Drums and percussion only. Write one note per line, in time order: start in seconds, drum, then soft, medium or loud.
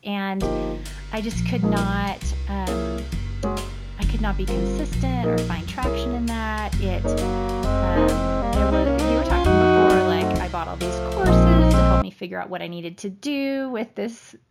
0.40 ride soft
0.85 hi-hat pedal soft
0.85 ride soft
1.17 ride soft
1.31 ride soft
1.76 cross-stick soft
1.76 hi-hat pedal soft
1.76 ride soft
2.07 ride soft
2.21 ride soft
2.67 hi-hat pedal soft
2.67 ride soft
2.98 ride soft
3.12 ride soft
3.57 cross-stick soft
3.57 hi-hat pedal soft
3.57 ride soft
4.02 ride soft
4.47 hi-hat pedal soft
4.47 ride soft
4.78 ride soft
4.93 ride soft
5.38 cross-stick soft
5.38 hi-hat pedal soft
5.38 ride medium
5.68 ride soft
5.82 ride soft
6.27 hi-hat pedal soft
6.27 ride soft
6.58 ride soft
6.72 ride soft
7.17 cross-stick soft
7.17 hi-hat pedal soft
7.17 ride soft
7.49 ride soft
7.63 ride soft
8.08 hi-hat pedal soft
8.08 ride medium
8.53 ride medium
8.99 cross-stick soft
8.99 hi-hat pedal soft
8.99 ride medium
9.30 kick medium
9.30 ride soft
9.44 ride soft
9.90 hi-hat pedal soft
9.90 ride medium
10.21 ride soft
10.36 ride soft
10.81 cross-stick medium
10.81 hi-hat pedal soft
10.81 ride soft
11.12 ride soft
11.26 ride soft
11.71 hi-hat pedal soft
11.71 ride medium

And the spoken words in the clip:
And I just could not, um, I could not be consistent or find traction in that. It, um, there were, we were talking before, like I bought all these courses to help me figure out what I needed to do with this